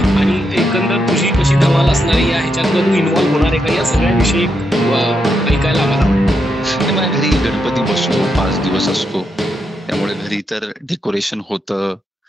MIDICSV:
0, 0, Header, 1, 3, 480
1, 0, Start_track
1, 0, Tempo, 519481
1, 46, Time_signature, 4, 2, 24, 8
1, 9591, End_track
2, 0, Start_track
2, 0, Title_t, "Overdriven electric guitar"
2, 0, Program_c, 0, 29
2, 19, Note_on_c, 0, 43, 94
2, 25, Note_on_c, 0, 55, 92
2, 266, Note_off_c, 0, 43, 0
2, 268, Note_off_c, 0, 55, 0
2, 287, Note_on_c, 0, 43, 70
2, 479, Note_off_c, 0, 43, 0
2, 518, Note_on_c, 0, 46, 100
2, 523, Note_on_c, 0, 58, 109
2, 995, Note_off_c, 0, 46, 0
2, 998, Note_off_c, 0, 58, 0
2, 998, Note_on_c, 0, 43, 90
2, 1007, Note_on_c, 0, 55, 110
2, 1235, Note_off_c, 0, 43, 0
2, 1240, Note_off_c, 0, 55, 0
2, 1253, Note_on_c, 0, 49, 97
2, 1259, Note_on_c, 0, 61, 105
2, 1723, Note_off_c, 0, 49, 0
2, 1726, Note_off_c, 0, 61, 0
2, 1743, Note_on_c, 0, 43, 97
2, 1755, Note_on_c, 0, 55, 106
2, 1968, Note_off_c, 0, 43, 0
2, 1968, Note_on_c, 0, 48, 80
2, 1971, Note_on_c, 0, 60, 92
2, 1974, Note_off_c, 0, 55, 0
2, 2441, Note_off_c, 0, 48, 0
2, 2442, Note_off_c, 0, 60, 0
2, 2454, Note_on_c, 0, 43, 104
2, 2465, Note_on_c, 0, 55, 116
2, 2924, Note_off_c, 0, 43, 0
2, 2929, Note_off_c, 0, 55, 0
2, 2930, Note_on_c, 0, 50, 96
2, 2940, Note_on_c, 0, 62, 109
2, 3162, Note_off_c, 0, 50, 0
2, 3167, Note_off_c, 0, 62, 0
2, 3178, Note_on_c, 0, 48, 95
2, 3182, Note_on_c, 0, 60, 115
2, 3646, Note_off_c, 0, 48, 0
2, 3648, Note_off_c, 0, 60, 0
2, 3654, Note_on_c, 0, 46, 88
2, 3660, Note_on_c, 0, 58, 106
2, 3884, Note_off_c, 0, 46, 0
2, 3885, Note_on_c, 0, 43, 86
2, 3887, Note_off_c, 0, 58, 0
2, 3894, Note_on_c, 0, 55, 90
2, 4117, Note_off_c, 0, 43, 0
2, 4124, Note_off_c, 0, 55, 0
2, 4128, Note_on_c, 0, 43, 79
2, 4320, Note_off_c, 0, 43, 0
2, 4362, Note_on_c, 0, 46, 98
2, 4377, Note_on_c, 0, 58, 122
2, 4838, Note_off_c, 0, 46, 0
2, 4845, Note_off_c, 0, 58, 0
2, 4846, Note_on_c, 0, 43, 100
2, 4850, Note_on_c, 0, 55, 99
2, 5080, Note_off_c, 0, 43, 0
2, 5082, Note_off_c, 0, 55, 0
2, 5088, Note_on_c, 0, 49, 108
2, 5100, Note_on_c, 0, 61, 110
2, 5549, Note_on_c, 0, 43, 112
2, 5555, Note_on_c, 0, 55, 108
2, 5561, Note_off_c, 0, 49, 0
2, 5567, Note_off_c, 0, 61, 0
2, 5787, Note_on_c, 0, 48, 85
2, 5791, Note_off_c, 0, 43, 0
2, 5794, Note_off_c, 0, 55, 0
2, 5798, Note_on_c, 0, 60, 83
2, 6269, Note_on_c, 0, 43, 96
2, 6270, Note_off_c, 0, 48, 0
2, 6275, Note_off_c, 0, 60, 0
2, 6283, Note_on_c, 0, 55, 106
2, 6748, Note_on_c, 0, 48, 94
2, 6751, Note_off_c, 0, 43, 0
2, 6758, Note_off_c, 0, 55, 0
2, 6762, Note_on_c, 0, 60, 110
2, 7219, Note_on_c, 0, 41, 85
2, 7230, Note_off_c, 0, 48, 0
2, 7231, Note_on_c, 0, 53, 110
2, 7238, Note_off_c, 0, 60, 0
2, 7461, Note_on_c, 0, 48, 83
2, 7466, Note_off_c, 0, 41, 0
2, 7471, Note_on_c, 0, 60, 123
2, 7472, Note_off_c, 0, 53, 0
2, 7707, Note_off_c, 0, 48, 0
2, 7709, Note_on_c, 0, 43, 73
2, 7712, Note_off_c, 0, 60, 0
2, 7713, Note_on_c, 0, 50, 80
2, 7720, Note_on_c, 0, 55, 91
2, 7726, Note_on_c, 0, 62, 83
2, 7730, Note_on_c, 0, 59, 74
2, 7911, Note_off_c, 0, 43, 0
2, 7913, Note_off_c, 0, 50, 0
2, 7916, Note_off_c, 0, 55, 0
2, 7919, Note_off_c, 0, 62, 0
2, 7921, Note_off_c, 0, 59, 0
2, 7941, Note_on_c, 0, 43, 96
2, 7948, Note_on_c, 0, 50, 100
2, 7954, Note_on_c, 0, 55, 96
2, 7961, Note_on_c, 0, 59, 116
2, 7967, Note_on_c, 0, 62, 105
2, 8147, Note_off_c, 0, 43, 0
2, 8150, Note_off_c, 0, 50, 0
2, 8153, Note_off_c, 0, 55, 0
2, 8157, Note_off_c, 0, 59, 0
2, 8159, Note_off_c, 0, 62, 0
2, 9591, End_track
3, 0, Start_track
3, 0, Title_t, "Drums"
3, 36, Note_on_c, 9, 36, 111
3, 41, Note_on_c, 9, 49, 69
3, 46, Note_on_c, 9, 38, 112
3, 128, Note_off_c, 9, 36, 0
3, 133, Note_off_c, 9, 49, 0
3, 139, Note_off_c, 9, 38, 0
3, 526, Note_on_c, 9, 49, 67
3, 531, Note_on_c, 9, 38, 119
3, 618, Note_off_c, 9, 49, 0
3, 624, Note_off_c, 9, 38, 0
3, 996, Note_on_c, 9, 49, 60
3, 1001, Note_on_c, 9, 38, 109
3, 1088, Note_off_c, 9, 49, 0
3, 1094, Note_off_c, 9, 38, 0
3, 1243, Note_on_c, 9, 36, 116
3, 1335, Note_off_c, 9, 36, 0
3, 1489, Note_on_c, 9, 49, 50
3, 1494, Note_on_c, 9, 38, 106
3, 1581, Note_off_c, 9, 49, 0
3, 1587, Note_off_c, 9, 38, 0
3, 1730, Note_on_c, 9, 36, 100
3, 1822, Note_off_c, 9, 36, 0
3, 1966, Note_on_c, 9, 49, 69
3, 1967, Note_on_c, 9, 36, 122
3, 1972, Note_on_c, 9, 38, 125
3, 2059, Note_off_c, 9, 49, 0
3, 2060, Note_off_c, 9, 36, 0
3, 2064, Note_off_c, 9, 38, 0
3, 2434, Note_on_c, 9, 49, 63
3, 2439, Note_on_c, 9, 38, 118
3, 2526, Note_off_c, 9, 49, 0
3, 2531, Note_off_c, 9, 38, 0
3, 2917, Note_on_c, 9, 49, 67
3, 2922, Note_on_c, 9, 38, 106
3, 3009, Note_off_c, 9, 49, 0
3, 3015, Note_off_c, 9, 38, 0
3, 3162, Note_on_c, 9, 36, 105
3, 3254, Note_off_c, 9, 36, 0
3, 3399, Note_on_c, 9, 49, 64
3, 3404, Note_on_c, 9, 38, 99
3, 3491, Note_off_c, 9, 49, 0
3, 3497, Note_off_c, 9, 38, 0
3, 3644, Note_on_c, 9, 36, 117
3, 3736, Note_off_c, 9, 36, 0
3, 3881, Note_on_c, 9, 36, 107
3, 3881, Note_on_c, 9, 49, 65
3, 3886, Note_on_c, 9, 38, 119
3, 3973, Note_off_c, 9, 49, 0
3, 3974, Note_off_c, 9, 36, 0
3, 3979, Note_off_c, 9, 38, 0
3, 4357, Note_on_c, 9, 49, 69
3, 4363, Note_on_c, 9, 38, 113
3, 4450, Note_off_c, 9, 49, 0
3, 4455, Note_off_c, 9, 38, 0
3, 4845, Note_on_c, 9, 49, 63
3, 4850, Note_on_c, 9, 38, 117
3, 4937, Note_off_c, 9, 49, 0
3, 4943, Note_off_c, 9, 38, 0
3, 5081, Note_on_c, 9, 36, 118
3, 5174, Note_off_c, 9, 36, 0
3, 5308, Note_on_c, 9, 49, 53
3, 5314, Note_on_c, 9, 38, 114
3, 5401, Note_off_c, 9, 49, 0
3, 5406, Note_off_c, 9, 38, 0
3, 5560, Note_on_c, 9, 36, 116
3, 5653, Note_off_c, 9, 36, 0
3, 5801, Note_on_c, 9, 36, 114
3, 5802, Note_on_c, 9, 49, 69
3, 5807, Note_on_c, 9, 38, 125
3, 5893, Note_off_c, 9, 36, 0
3, 5894, Note_off_c, 9, 49, 0
3, 5900, Note_off_c, 9, 38, 0
3, 6282, Note_on_c, 9, 49, 56
3, 6288, Note_on_c, 9, 38, 123
3, 6375, Note_off_c, 9, 49, 0
3, 6380, Note_off_c, 9, 38, 0
3, 6761, Note_on_c, 9, 36, 111
3, 6762, Note_on_c, 9, 49, 66
3, 6768, Note_on_c, 9, 38, 120
3, 6853, Note_off_c, 9, 36, 0
3, 6855, Note_off_c, 9, 49, 0
3, 6860, Note_off_c, 9, 38, 0
3, 7256, Note_on_c, 9, 38, 58
3, 7349, Note_off_c, 9, 38, 0
3, 7490, Note_on_c, 9, 38, 101
3, 7583, Note_off_c, 9, 38, 0
3, 7597, Note_on_c, 9, 38, 88
3, 7689, Note_off_c, 9, 38, 0
3, 7713, Note_on_c, 9, 46, 68
3, 7717, Note_on_c, 9, 36, 116
3, 7718, Note_on_c, 9, 38, 112
3, 7805, Note_off_c, 9, 46, 0
3, 7809, Note_off_c, 9, 36, 0
3, 7811, Note_off_c, 9, 38, 0
3, 8193, Note_on_c, 9, 46, 54
3, 8198, Note_on_c, 9, 38, 103
3, 8285, Note_off_c, 9, 46, 0
3, 8291, Note_off_c, 9, 38, 0
3, 8667, Note_on_c, 9, 46, 56
3, 8672, Note_on_c, 9, 38, 111
3, 8759, Note_off_c, 9, 46, 0
3, 8765, Note_off_c, 9, 38, 0
3, 9161, Note_on_c, 9, 46, 53
3, 9167, Note_on_c, 9, 38, 89
3, 9254, Note_off_c, 9, 46, 0
3, 9259, Note_off_c, 9, 38, 0
3, 9591, End_track
0, 0, End_of_file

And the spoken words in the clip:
आणि एकंदर तुझी कशी धमाल असणार आहे या ह्याच्यात किंवा तू इन्व्हॉल्व्ह होणार आहे का? या सगळ्याविषयी एक, ऐकायला आम्हाला आवडेल. नाही माझ्या घरी गणपती बसतो पाच दिवस असतो. त्यामुळे घरी तर डेकोरेशन होतं